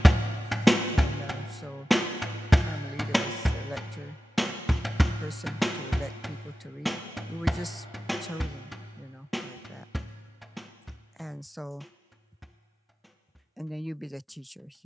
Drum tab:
SD |----o-------o---|----o-------o---|----o-------o---|----o-------o---|
T1 |----------------|----------------|----------------|----------------|
T2 |----------------|----------------|----------------|----------------|
FT |o--o--o-o-----o-|o--o--o-o-----oo|o--o--o-o-----o-|o--o--o-o-----o-|
BD |o-----o---------|o-----o-------o-|o-----o---------|o-----o---------|

SD |----o-------o---|----o-----------|
T1 |----------------|------------o---|
T2 |----------------|--------------o-|
FT |o--o--o-o-----o-|o--o--o-o------o|
BD |o-----o---------|o-----o---------|